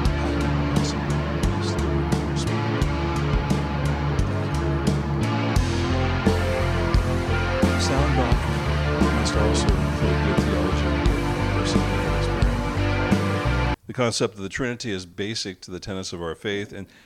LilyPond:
<<
  \new Staff \with { instrumentName = "Overdriven electric guitar" } { \time 4/4 \key d \dorian \tempo 4 = 88 <d f a d'>2.~ <d f a d'>8 <d f a d'>8 | <d f a d'>2.~ <d f a d'>8 <d f a d'>8 | <f, c f a c'>8 <f a c'>8 <c f a c'>4. <f a c'>8 <c f a c'>8 <f a c'>8 | <d f a d'>8 <f a d'>8 <d f a d'>4. <f a d'>8 <d f a d'>8 <f a d'>8 |
<g, d f b d'>8 <f b d'>8 <d f b d'>4. <f b d'>8 <d f b d'>8 <f b d'>8 | }
  \new Staff \with { instrumentName = "Picked electric bass" } { \clef bass \time 4/4 \key d \dorian d,8 d,8 d,8 d,8 g,8 d,8 d,8 a,8 | d,8 d,8 d,8 d,8 g,8 d,8 d,8 a,8 | f,,8 f,,8 f,,8 f,,8 f,,8 f,,8 f,8 cis,8 | d,8 d,8 d,8 d,8 d,8 d,8 d,8 d,8 |
g,,8 g,,8 g,,8 g,,8 g,,8 g,,8 g,8 b,,8 | }
  \new DrumStaff \with { instrumentName = "Drums" } \drummode { \time 4/4 <bd cymr>16 sn16 cymr8 <cymr sn>8 cymr8 <bd cymr>8 cymr8 <cymr sn>8 cymr8 | <bd cymr>8 cymr16 bd16 <cymr sn>8 cymr8 <bd cymr>8 cymr8 <cymr sn>8 cymr8 | <cymc bd>16 sn8. <hho sn>4 <hho bd>4 <hho sn>4 | <hho bd>16 sn8. <hho sn>4 <hho bd>4 <hho sn>4 |
<hho bd>4 <hho sn>4 <hho bd>4 <hho sn>4 | }
>>